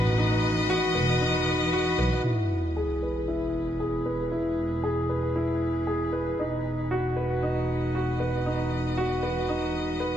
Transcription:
Already playing: double bass section A1, string quartet E3 B4 D#5, upright piano D#4 F#4 B4
0.18 upright piano D#4
0.70 upright piano F#4
0.94 double bass section E1, upright piano B4
1.21 upright piano D#4
1.73 upright piano F#4
1.98 double bass section B1, upright piano B4
2.24 double bass section E1, upright piano E4, sub drop
2.49 string quartet G#4
2.76 upright piano G#4
3.03 upright piano B4
3.28 upright piano E4
3.80 upright piano G#4
4.06 upright piano B4
4.32 upright piano E4
4.84 upright piano G#4
5.09 upright piano B4
5.36 upright piano E4
5.87 upright piano G#4
6.13 upright piano B4
6.38 double bass section E1, string quartet E3, upright piano D#4
6.91 upright piano F#4
7.17 upright piano B4
7.37 string quartet D#5
7.43 upright piano D#4
7.95 upright piano F#4
8.20 upright piano B4
8.46 upright piano D#4
8.97 upright piano F#4
9.23 upright piano B4
9.49 upright piano D#4
10.00 upright piano B4

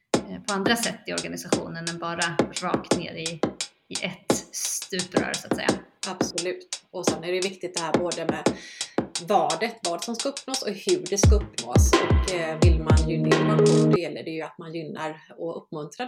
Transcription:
0.14 kick, closed hi-hat
0.48 closed hi-hat
0.66 kick
0.83 closed hi-hat
1.18 closed hi-hat
1.52 kick, closed hi-hat
1.87 closed hi-hat
2.22 closed hi-hat
2.39 kick
2.56 closed hi-hat
2.74 kick
2.91 kick, closed hi-hat
3.26 closed hi-hat
3.43 kick
3.61 closed hi-hat
3.95 closed hi-hat
4.30 kick, closed hi-hat
4.65 closed hi-hat
4.82 closed hi-hat
4.99 closed hi-hat
5.17 kick, closed hi-hat
5.34 closed hi-hat
5.51 kick
5.69 kick, closed hi-hat
6.03 closed hi-hat
6.21 kick
6.38 closed hi-hat
6.73 closed hi-hat
7.07 kick, closed hi-hat
7.42 closed hi-hat
7.77 closed hi-hat
7.94 kick
8.11 closed hi-hat
8.29 kick
8.46 kick, closed hi-hat
8.81 closed hi-hat
8.98 kick
9.15 closed hi-hat
9.50 closed hi-hat
9.85 closed hi-hat
10.02 closed hi-hat
10.20 closed hi-hat
10.37 closed hi-hat
10.54 closed hi-hat
10.89 closed hi-hat
11.06 closed hi-hat
11.23 analog synth pad D#4 A#4 D#5, kick, closed hi-hat
11.41 mid tom
11.58 closed hi-hat
11.76 kick
11.86 mid tom
11.93 snare, closed hi-hat
12.03 mid tom
12.10 kick
12.28 closed hi-hat
12.62 kick, closed hi-hat
12.90 kick
12.97 closed hi-hat
13.24 mid tom
13.32 snare, closed hi-hat
13.42 mid tom
13.59 synth pluck G#4
13.66 closed hi-hat
13.69 closed hi-hat
13.72 closed hi-hat
13.75 closed hi-hat, mid tom
13.77 closed hi-hat
13.79 closed hi-hat
13.81 closed hi-hat

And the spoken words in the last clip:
på andra sätt i organisationen än bara rakt ner i, i ett stuprör så att säga. Absolut. Och sen är det viktigt det här både med vadet, vad som ska uppnås och hur det ska uppnås. Och eh, vill man gynna innovation, då gäller det ju att man gynnar och uppmuntrar